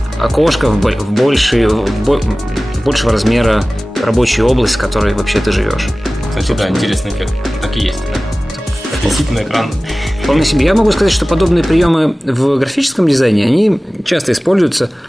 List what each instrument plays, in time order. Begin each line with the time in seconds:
Already playing: detuned saw bass A1, analog synth pad G#3 D#4 G#4
0.04 cabasa
0.13 cross-stick, closed hi-hat
0.21 cross-stick
0.30 wobble bass G#1, kick, closed hi-hat, cabasa
0.47 snare, closed hi-hat
0.56 cabasa
0.65 detuned saw bass G#1, open hi-hat, cabasa
0.74 closed hi-hat
0.82 detuned saw bass G#1, analog synth pad F#4, kick, closed hi-hat
0.91 cross-stick, closed hi-hat
1.00 closed hi-hat, cabasa
1.17 snare, closed hi-hat
1.35 kick, open hi-hat, cabasa
1.43 cabasa
1.52 wobble bass G#1, closed hi-hat
1.70 kick, closed hi-hat, cabasa
1.87 snare, closed hi-hat
1.96 cross-stick, cabasa
2.04 wobble bass F#1, open hi-hat, cabasa
2.22 kick, closed hi-hat
2.31 cross-stick, closed hi-hat
2.39 closed hi-hat, cabasa
2.48 closed hi-hat
2.57 wobble bass G#1, snare, closed hi-hat
2.74 kick, open hi-hat, cabasa
2.83 cabasa
2.92 cross-stick, closed hi-hat
3.00 cross-stick
3.09 kick, closed hi-hat, cabasa
3.27 snare, closed hi-hat
3.35 cabasa
3.44 detuned saw bass G#1, open hi-hat, cabasa
3.53 closed hi-hat
3.61 detuned saw bass G#1, analog synth pad G#4, kick, closed hi-hat
3.70 cross-stick, closed hi-hat
3.79 closed hi-hat, cabasa
3.96 snare, closed hi-hat
4.14 kick, open hi-hat, cabasa
4.22 cabasa
4.31 wobble bass G#1, closed hi-hat
4.49 kick, closed hi-hat, cabasa
4.66 snare, closed hi-hat
4.75 cross-stick, cabasa
4.83 wobble bass F#1, open hi-hat, cabasa
5.01 kick, closed hi-hat
5.10 cross-stick, closed hi-hat
5.18 closed hi-hat, cabasa
5.27 closed hi-hat
5.36 detuned saw bass A1, snare, closed hi-hat
5.53 kick, open hi-hat, cabasa
5.62 cabasa
5.71 cross-stick, closed hi-hat
5.79 cross-stick
5.88 wobble bass G#1, kick, closed hi-hat, cabasa
6.06 snare, closed hi-hat
6.14 cabasa
6.23 detuned saw bass G#1, open hi-hat, cabasa
6.32 closed hi-hat
6.40 detuned saw bass G#1, analog synth pad C#5, kick, closed hi-hat
6.49 cross-stick, closed hi-hat
6.58 closed hi-hat, cabasa
6.75 snare, closed hi-hat
6.93 kick, open hi-hat, cabasa
7.02 cabasa
7.10 wobble bass G#1, closed hi-hat
7.28 kick, closed hi-hat, cabasa
7.45 snare, closed hi-hat
7.54 cross-stick, cabasa
7.63 wobble bass F#1, open hi-hat, cabasa
7.80 kick, closed hi-hat
7.89 cross-stick, closed hi-hat
7.97 closed hi-hat, cabasa
8.06 closed hi-hat
8.15 detuned saw bass G#1, snare, closed hi-hat
8.32 kick, open hi-hat, cabasa
8.41 cabasa
8.50 cross-stick, closed hi-hat, reverse cymbal
8.58 cross-stick, closed hi-hat
8.67 kick, closed hi-hat, cabasa
8.85 snare, closed hi-hat
8.93 kick, snare, cabasa
9.02 detuned saw bass G#1, open hi-hat, cabasa
9.11 snare, closed hi-hat
9.20 detuned saw bass G#1, analog synth pad G#4, kick, closed hi-hat, crash
9.28 cross-stick, closed hi-hat
9.37 closed hi-hat, cabasa
9.54 snare, closed hi-hat
9.72 kick, open hi-hat, cabasa
9.81 cabasa
9.89 wobble bass G#1, closed hi-hat
10.07 kick, closed hi-hat, cabasa
10.24 snare, closed hi-hat
10.33 cross-stick, cabasa
10.42 wobble bass F#1, open hi-hat, cabasa
10.59 kick, closed hi-hat
10.68 cross-stick, closed hi-hat
10.77 closed hi-hat, cabasa
10.85 closed hi-hat
10.94 detuned saw bass A1, snare, closed hi-hat
11.11 kick, open hi-hat, cabasa
11.20 cabasa
11.29 cross-stick, closed hi-hat
11.38 cross-stick
11.46 wobble bass G#1, kick, closed hi-hat, cabasa
11.64 snare, closed hi-hat
11.72 cabasa
11.81 detuned saw bass G#1, open hi-hat, cabasa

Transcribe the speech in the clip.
окошко в, в, больший, в, в большего размера рабочую область, в которой вообще ты живешь. Кстати, да, Собственно, интересный эффект. Так и есть, да. Это действительно экран. Вполне себе. Я могу сказать, что подобные приемы в графическом дизайне, они часто используются